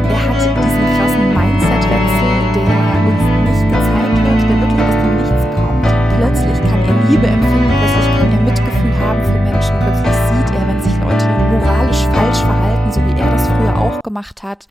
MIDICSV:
0, 0, Header, 1, 5, 480
1, 0, Start_track
1, 0, Tempo, 527704
1, 1474, Time_signature, 4, 2, 24, 8
1, 12741, End_track
2, 0, Start_track
2, 0, Title_t, "Grand piano"
2, 0, Program_c, 0, 0
2, 0, Control_c, 0, 64, 127
2, 0, Note_on_c, 0, 55, 84
2, 0, Note_on_c, 0, 59, 82
2, 0, Note_on_c, 0, 62, 81
2, 0, Note_on_c, 0, 64, 80
2, 0, Note_on_c, 0, 66, 76
2, 0, Note_on_c, 0, 71, 94
2, 449, Note_off_c, 0, 55, 0
2, 450, Note_off_c, 0, 59, 0
2, 455, Note_off_c, 0, 62, 0
2, 456, Note_off_c, 0, 64, 0
2, 459, Note_off_c, 0, 71, 0
2, 503, Note_on_c, 0, 55, 77
2, 507, Note_on_c, 0, 59, 70
2, 513, Note_on_c, 0, 62, 68
2, 517, Note_on_c, 0, 64, 74
2, 522, Note_on_c, 0, 71, 93
2, 1403, Note_off_c, 0, 55, 0
2, 1405, Note_off_c, 0, 59, 0
2, 1408, Note_off_c, 0, 62, 0
2, 1410, Note_off_c, 0, 64, 0
2, 1412, Note_off_c, 0, 71, 0
2, 1467, Note_on_c, 0, 52, 83
2, 1471, Note_on_c, 0, 57, 84
2, 1472, Note_on_c, 0, 62, 82
2, 1480, Note_on_c, 0, 64, 76
2, 1484, Note_on_c, 0, 69, 98
2, 1486, Control_c, 0, 64, 0
2, 1489, Note_off_c, 0, 66, 0
2, 1641, Control_c, 0, 64, 127
2, 2364, Note_off_c, 0, 52, 0
2, 2366, Note_off_c, 0, 57, 0
2, 2367, Note_off_c, 0, 62, 0
2, 2370, Note_off_c, 0, 64, 0
2, 2373, Note_off_c, 0, 69, 0
2, 2428, Note_on_c, 0, 55, 85
2, 2434, Note_on_c, 0, 57, 75
2, 2437, Note_on_c, 0, 62, 74
2, 2444, Note_on_c, 0, 64, 73
2, 2447, Note_on_c, 0, 69, 93
2, 3324, Note_off_c, 0, 55, 0
2, 3327, Note_off_c, 0, 57, 0
2, 3328, Note_off_c, 0, 62, 0
2, 3332, Note_off_c, 0, 64, 0
2, 3334, Note_off_c, 0, 69, 0
2, 3391, Note_on_c, 0, 57, 86
2, 3394, Note_on_c, 0, 59, 78
2, 3402, Note_on_c, 0, 62, 85
2, 3402, Note_on_c, 0, 65, 85
2, 3405, Control_c, 0, 64, 0
2, 3406, Note_on_c, 0, 71, 98
2, 3576, Control_c, 0, 64, 127
2, 4285, Note_off_c, 0, 57, 0
2, 4287, Note_off_c, 0, 59, 0
2, 4290, Note_off_c, 0, 62, 0
2, 4290, Note_off_c, 0, 65, 0
2, 4292, Note_off_c, 0, 71, 0
2, 4346, Note_on_c, 0, 57, 89
2, 4350, Note_on_c, 0, 59, 83
2, 4353, Note_on_c, 0, 62, 83
2, 4358, Note_on_c, 0, 65, 84
2, 4363, Note_on_c, 0, 69, 103
2, 5242, Note_off_c, 0, 57, 0
2, 5244, Note_off_c, 0, 59, 0
2, 5246, Note_off_c, 0, 62, 0
2, 5248, Note_off_c, 0, 65, 0
2, 5251, Note_off_c, 0, 69, 0
2, 5307, Note_on_c, 0, 59, 99
2, 5310, Note_on_c, 0, 64, 81
2, 5319, Control_c, 0, 64, 0
2, 5321, Note_on_c, 0, 67, 86
2, 5324, Note_on_c, 0, 74, 108
2, 5476, Control_c, 0, 64, 127
2, 6203, Note_off_c, 0, 59, 0
2, 6204, Note_off_c, 0, 64, 0
2, 6210, Note_off_c, 0, 67, 0
2, 6211, Note_off_c, 0, 74, 0
2, 6260, Note_on_c, 0, 59, 76
2, 6272, Note_on_c, 0, 64, 67
2, 6278, Note_on_c, 0, 66, 53
2, 6282, Note_on_c, 0, 73, 81
2, 6331, Note_off_c, 0, 66, 0
2, 6336, Note_on_c, 0, 67, 65
2, 6712, Note_off_c, 0, 59, 0
2, 6718, Note_off_c, 0, 64, 0
2, 6723, Note_off_c, 0, 73, 0
2, 6738, Note_off_c, 0, 67, 0
2, 6740, Note_on_c, 0, 59, 58
2, 6744, Note_on_c, 0, 64, 55
2, 6752, Note_on_c, 0, 67, 54
2, 6754, Note_on_c, 0, 74, 65
2, 7192, Note_off_c, 0, 59, 0
2, 7194, Note_off_c, 0, 64, 0
2, 7198, Note_off_c, 0, 67, 0
2, 7199, Note_off_c, 0, 74, 0
2, 7221, Note_on_c, 0, 59, 77
2, 7226, Note_on_c, 0, 64, 71
2, 7235, Note_on_c, 0, 67, 78
2, 7239, Note_on_c, 0, 74, 93
2, 8120, Note_off_c, 0, 59, 0
2, 8123, Note_off_c, 0, 64, 0
2, 8127, Note_off_c, 0, 67, 0
2, 8129, Note_off_c, 0, 74, 0
2, 8183, Note_on_c, 0, 59, 71
2, 8185, Note_on_c, 0, 64, 71
2, 8193, Note_on_c, 0, 67, 63
2, 8201, Note_on_c, 0, 74, 86
2, 8634, Note_off_c, 0, 59, 0
2, 8635, Note_off_c, 0, 64, 0
2, 8639, Note_off_c, 0, 67, 0
2, 8643, Note_off_c, 0, 74, 0
2, 8658, Note_on_c, 0, 59, 78
2, 8667, Note_on_c, 0, 64, 75
2, 8673, Note_on_c, 0, 67, 64
2, 8680, Note_on_c, 0, 74, 78
2, 9112, Note_off_c, 0, 59, 0
2, 9116, Note_off_c, 0, 64, 0
2, 9119, Note_off_c, 0, 67, 0
2, 9123, Note_off_c, 0, 74, 0
2, 9136, Note_on_c, 0, 57, 106
2, 9143, Note_on_c, 0, 64, 92
2, 9150, Note_on_c, 0, 67, 92
2, 9153, Note_on_c, 0, 74, 112
2, 9162, Control_c, 0, 64, 0
2, 9343, Control_c, 0, 64, 127
2, 10038, Note_off_c, 0, 57, 0
2, 10042, Note_off_c, 0, 64, 0
2, 10045, Note_off_c, 0, 67, 0
2, 10047, Note_off_c, 0, 74, 0
2, 10085, Note_on_c, 0, 57, 89
2, 10091, Note_on_c, 0, 64, 89
2, 10099, Note_on_c, 0, 67, 83
2, 10103, Note_on_c, 0, 74, 100
2, 10546, Note_off_c, 0, 57, 0
2, 10549, Note_off_c, 0, 64, 0
2, 10553, Note_off_c, 0, 67, 0
2, 10555, Note_off_c, 0, 74, 0
2, 10567, Note_on_c, 0, 57, 74
2, 10571, Note_on_c, 0, 64, 68
2, 10579, Note_on_c, 0, 67, 65
2, 10586, Note_on_c, 0, 74, 85
2, 11027, Note_off_c, 0, 57, 0
2, 11029, Note_off_c, 0, 64, 0
2, 11033, Note_off_c, 0, 67, 0
2, 11036, Note_off_c, 0, 74, 0
2, 11039, Note_on_c, 0, 59, 99
2, 11048, Note_on_c, 0, 64, 72
2, 11055, Note_on_c, 0, 69, 92
2, 11058, Note_on_c, 0, 74, 112
2, 11085, Control_c, 0, 64, 0
2, 11104, Note_on_c, 0, 65, 94
2, 11117, Note_off_c, 0, 64, 0
2, 11229, Control_c, 0, 64, 127
2, 11951, Note_off_c, 0, 59, 0
2, 11959, Note_off_c, 0, 69, 0
2, 11961, Note_off_c, 0, 74, 0
2, 11984, Note_off_c, 0, 65, 0
2, 12010, Note_on_c, 0, 59, 89
2, 12018, Note_on_c, 0, 65, 83
2, 12023, Note_on_c, 0, 69, 77
2, 12029, Note_on_c, 0, 74, 91
2, 12261, Note_off_c, 0, 65, 0
2, 12269, Note_off_c, 0, 69, 0
2, 12271, Note_on_c, 0, 73, 61
2, 12272, Note_off_c, 0, 74, 0
2, 12274, Note_on_c, 0, 65, 53
2, 12383, Note_on_c, 0, 71, 69
2, 12386, Note_off_c, 0, 73, 0
2, 12388, Note_off_c, 0, 65, 0
2, 12389, Note_on_c, 0, 62, 57
2, 12470, Note_off_c, 0, 59, 0
2, 12502, Note_off_c, 0, 71, 0
2, 12506, Note_off_c, 0, 62, 0
2, 12510, Note_on_c, 0, 73, 67
2, 12516, Note_on_c, 0, 65, 55
2, 12626, Note_off_c, 0, 73, 0
2, 12627, Note_off_c, 0, 65, 0
2, 12637, Note_on_c, 0, 74, 65
2, 12640, Note_on_c, 0, 65, 53
2, 12741, Note_off_c, 0, 65, 0
2, 12741, Note_off_c, 0, 74, 0
2, 12741, End_track
3, 0, Start_track
3, 0, Title_t, "Steel-string acoustic guitar"
3, 0, Program_c, 1, 25
3, 0, Note_on_c, 1, 45, 80
3, 0, Note_on_c, 1, 50, 69
3, 0, Note_on_c, 1, 55, 69
3, 0, Note_on_c, 1, 59, 62
3, 34, Note_on_c, 1, 64, 74
3, 269, Note_off_c, 1, 59, 0
3, 280, Note_on_c, 1, 59, 64
3, 501, Note_off_c, 1, 50, 0
3, 505, Note_on_c, 1, 50, 71
3, 742, Note_off_c, 1, 64, 0
3, 746, Note_on_c, 1, 64, 69
3, 975, Note_off_c, 1, 59, 0
3, 986, Note_on_c, 1, 59, 61
3, 1050, Note_off_c, 1, 55, 0
3, 1225, Note_off_c, 1, 64, 0
3, 1229, Note_on_c, 1, 64, 71
3, 1463, Note_off_c, 1, 45, 0
3, 1474, Note_on_c, 1, 45, 89
3, 1518, Note_off_c, 1, 59, 0
3, 1710, Note_on_c, 1, 55, 70
3, 1944, Note_off_c, 1, 64, 0
3, 1948, Note_on_c, 1, 64, 73
3, 1975, Note_off_c, 1, 50, 0
3, 2188, Note_on_c, 1, 62, 69
3, 2421, Note_on_c, 1, 52, 76
3, 2667, Note_off_c, 1, 64, 0
3, 2678, Note_on_c, 1, 64, 75
3, 2906, Note_off_c, 1, 62, 0
3, 2910, Note_on_c, 1, 62, 62
3, 3138, Note_off_c, 1, 64, 0
3, 3149, Note_on_c, 1, 64, 73
3, 3384, Note_off_c, 1, 45, 0
3, 3395, Note_on_c, 1, 45, 87
3, 3433, Note_off_c, 1, 52, 0
3, 3438, Note_off_c, 1, 55, 0
3, 3438, Note_off_c, 1, 64, 0
3, 3630, Note_on_c, 1, 59, 62
3, 3868, Note_on_c, 1, 65, 71
3, 4104, Note_off_c, 1, 62, 0
3, 4107, Note_on_c, 1, 62, 68
3, 4345, Note_on_c, 1, 50, 65
3, 4571, Note_off_c, 1, 65, 0
3, 4582, Note_on_c, 1, 65, 69
3, 4824, Note_off_c, 1, 62, 0
3, 4827, Note_on_c, 1, 62, 61
3, 5054, Note_off_c, 1, 65, 0
3, 5065, Note_on_c, 1, 65, 71
3, 5299, Note_off_c, 1, 45, 0
3, 5310, Note_on_c, 1, 45, 83
3, 5356, Note_off_c, 1, 65, 0
3, 5550, Note_off_c, 1, 59, 0
3, 5554, Note_on_c, 1, 55, 60
3, 5776, Note_off_c, 1, 62, 0
3, 5780, Note_on_c, 1, 59, 58
3, 6024, Note_off_c, 1, 55, 0
3, 6028, Note_on_c, 1, 55, 56
3, 6260, Note_off_c, 1, 59, 0
3, 6271, Note_on_c, 1, 59, 63
3, 6504, Note_off_c, 1, 55, 0
3, 6507, Note_on_c, 1, 55, 64
3, 6754, Note_on_c, 1, 64, 68
3, 6781, Note_off_c, 1, 50, 0
3, 6977, Note_off_c, 1, 59, 0
3, 6988, Note_on_c, 1, 59, 64
3, 7209, Note_off_c, 1, 45, 0
3, 7220, Note_on_c, 1, 45, 80
3, 7462, Note_off_c, 1, 55, 0
3, 7466, Note_on_c, 1, 55, 61
3, 7689, Note_off_c, 1, 59, 0
3, 7700, Note_on_c, 1, 59, 58
3, 7947, Note_off_c, 1, 55, 0
3, 7950, Note_on_c, 1, 55, 65
3, 8176, Note_off_c, 1, 59, 0
3, 8187, Note_on_c, 1, 59, 64
3, 8426, Note_off_c, 1, 55, 0
3, 8429, Note_on_c, 1, 55, 59
3, 8669, Note_off_c, 1, 64, 0
3, 8672, Note_on_c, 1, 64, 65
3, 8909, Note_off_c, 1, 59, 0
3, 8920, Note_on_c, 1, 59, 66
3, 9145, Note_off_c, 1, 45, 0
3, 9162, Note_on_c, 1, 45, 80
3, 9203, Note_off_c, 1, 59, 0
3, 9391, Note_off_c, 1, 55, 0
3, 9394, Note_on_c, 1, 55, 64
3, 9642, Note_on_c, 1, 62, 60
3, 9670, Note_off_c, 1, 64, 0
3, 9856, Note_off_c, 1, 55, 0
3, 9867, Note_on_c, 1, 55, 62
3, 10107, Note_off_c, 1, 62, 0
3, 10111, Note_on_c, 1, 62, 62
3, 10349, Note_off_c, 1, 55, 0
3, 10362, Note_on_c, 1, 55, 62
3, 10593, Note_on_c, 1, 64, 66
3, 10831, Note_off_c, 1, 62, 0
3, 10834, Note_on_c, 1, 62, 64
3, 11064, Note_off_c, 1, 45, 0
3, 11075, Note_on_c, 1, 45, 80
3, 11121, Note_off_c, 1, 64, 0
3, 11125, Note_off_c, 1, 55, 0
3, 11310, Note_on_c, 1, 59, 62
3, 11546, Note_off_c, 1, 62, 0
3, 11549, Note_on_c, 1, 62, 59
3, 11787, Note_off_c, 1, 59, 0
3, 11791, Note_on_c, 1, 59, 65
3, 12031, Note_off_c, 1, 62, 0
3, 12035, Note_on_c, 1, 62, 64
3, 12273, Note_off_c, 1, 59, 0
3, 12276, Note_on_c, 1, 59, 55
3, 12513, Note_on_c, 1, 65, 61
3, 12741, Note_off_c, 1, 45, 0
3, 12741, Note_off_c, 1, 59, 0
3, 12741, Note_off_c, 1, 62, 0
3, 12741, Note_off_c, 1, 65, 0
3, 12741, End_track
4, 0, Start_track
4, 0, Title_t, "Cello"
4, 0, Program_c, 2, 42
4, 63, Note_on_c, 2, 61, 95
4, 273, Note_off_c, 2, 61, 0
4, 289, Note_on_c, 2, 61, 100
4, 506, Note_off_c, 2, 61, 0
4, 519, Note_on_c, 2, 59, 111
4, 1238, Note_on_c, 2, 54, 116
4, 1251, Note_off_c, 2, 59, 0
4, 2448, Note_on_c, 2, 55, 96
4, 2462, Note_off_c, 2, 54, 0
4, 2681, Note_on_c, 2, 57, 95
4, 2695, Note_off_c, 2, 55, 0
4, 2924, Note_on_c, 2, 59, 98
4, 2938, Note_off_c, 2, 57, 0
4, 3164, Note_on_c, 2, 57, 107
4, 3177, Note_off_c, 2, 59, 0
4, 5076, Note_off_c, 2, 57, 0
4, 5796, Note_on_c, 2, 52, 77
4, 6047, Note_on_c, 2, 54, 87
4, 6060, Note_off_c, 2, 52, 0
4, 6284, Note_on_c, 2, 57, 98
4, 6297, Note_off_c, 2, 54, 0
4, 6764, Note_on_c, 2, 59, 104
4, 6778, Note_off_c, 2, 57, 0
4, 6998, Note_on_c, 2, 61, 113
4, 7012, Note_off_c, 2, 59, 0
4, 7479, Note_on_c, 2, 57, 94
4, 7493, Note_off_c, 2, 61, 0
4, 7725, Note_on_c, 2, 55, 85
4, 7738, Note_off_c, 2, 57, 0
4, 7976, Note_on_c, 2, 52, 84
4, 7990, Note_off_c, 2, 55, 0
4, 8443, Note_off_c, 2, 52, 0
4, 12741, End_track
5, 0, Start_track
5, 0, Title_t, "Fingered electric bass"
5, 0, Program_c, 3, 33
5, 0, Note_on_c, 3, 33, 103
5, 1238, Note_on_c, 3, 31, 89
5, 1252, Note_off_c, 3, 33, 0
5, 1433, Note_off_c, 3, 31, 0
5, 1478, Note_on_c, 3, 33, 117
5, 2398, Note_off_c, 3, 33, 0
5, 2434, Note_on_c, 3, 45, 109
5, 2630, Note_off_c, 3, 45, 0
5, 2668, Note_on_c, 3, 43, 95
5, 2866, Note_off_c, 3, 43, 0
5, 2916, Note_on_c, 3, 33, 100
5, 3111, Note_off_c, 3, 33, 0
5, 3147, Note_on_c, 3, 31, 96
5, 3346, Note_off_c, 3, 31, 0
5, 3390, Note_on_c, 3, 33, 126
5, 3587, Note_off_c, 3, 33, 0
5, 3752, Note_on_c, 3, 33, 106
5, 4794, Note_off_c, 3, 33, 0
5, 4826, Note_on_c, 3, 35, 103
5, 4926, Note_off_c, 3, 35, 0
5, 5064, Note_on_c, 3, 33, 100
5, 5165, Note_off_c, 3, 33, 0
5, 5184, Note_on_c, 3, 35, 78
5, 5285, Note_off_c, 3, 35, 0
5, 5302, Note_on_c, 3, 33, 102
5, 5670, Note_off_c, 3, 33, 0
5, 5670, Note_on_c, 3, 35, 79
5, 5965, Note_off_c, 3, 35, 0
5, 6031, Note_on_c, 3, 33, 90
5, 6227, Note_off_c, 3, 33, 0
5, 6269, Note_on_c, 3, 45, 93
5, 6466, Note_off_c, 3, 45, 0
5, 6505, Note_on_c, 3, 33, 86
5, 6704, Note_off_c, 3, 33, 0
5, 6741, Note_on_c, 3, 35, 92
5, 6982, Note_on_c, 3, 31, 85
5, 6995, Note_off_c, 3, 35, 0
5, 7182, Note_off_c, 3, 31, 0
5, 7226, Note_on_c, 3, 33, 113
5, 7424, Note_off_c, 3, 33, 0
5, 7464, Note_on_c, 3, 33, 114
5, 7860, Note_off_c, 3, 33, 0
5, 7942, Note_on_c, 3, 35, 80
5, 8184, Note_off_c, 3, 35, 0
5, 8184, Note_on_c, 3, 33, 87
5, 8384, Note_off_c, 3, 33, 0
5, 8423, Note_on_c, 3, 31, 100
5, 8623, Note_off_c, 3, 31, 0
5, 8667, Note_on_c, 3, 31, 104
5, 8865, Note_off_c, 3, 31, 0
5, 8902, Note_on_c, 3, 33, 95
5, 9102, Note_off_c, 3, 33, 0
5, 9151, Note_on_c, 3, 33, 117
5, 9509, Note_off_c, 3, 33, 0
5, 9509, Note_on_c, 3, 35, 88
5, 9805, Note_off_c, 3, 35, 0
5, 9871, Note_on_c, 3, 33, 87
5, 10068, Note_off_c, 3, 33, 0
5, 10098, Note_on_c, 3, 45, 106
5, 10300, Note_off_c, 3, 45, 0
5, 10344, Note_on_c, 3, 35, 85
5, 10544, Note_off_c, 3, 35, 0
5, 10585, Note_on_c, 3, 37, 97
5, 10784, Note_off_c, 3, 37, 0
5, 10825, Note_on_c, 3, 35, 95
5, 11025, Note_off_c, 3, 35, 0
5, 11064, Note_on_c, 3, 33, 123
5, 11264, Note_off_c, 3, 33, 0
5, 11306, Note_on_c, 3, 33, 110
5, 11702, Note_off_c, 3, 33, 0
5, 11786, Note_on_c, 3, 37, 79
5, 11986, Note_off_c, 3, 37, 0
5, 12023, Note_on_c, 3, 35, 86
5, 12224, Note_off_c, 3, 35, 0
5, 12264, Note_on_c, 3, 33, 89
5, 12465, Note_off_c, 3, 33, 0
5, 12508, Note_on_c, 3, 33, 83
5, 12609, Note_off_c, 3, 33, 0
5, 12741, End_track
0, 0, End_of_file